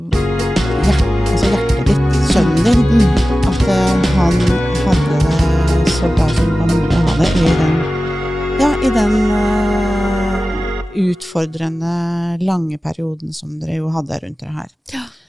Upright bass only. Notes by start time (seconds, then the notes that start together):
0.13 F#1
0.56 A#1
0.82 C#2
1.00 G#1
1.43 A#1
1.70 C2
1.87 C#2
2.30 B1
2.56 A#1
2.74 C#2
3.17 B1
3.60 B1
4.04 C#2
4.31 A#1
4.48 B1
4.93 D2
5.39 C#2
5.88 B1
6.17 A#1
6.38 G#1
6.91 A#1
7.25 F1
7.47 F#1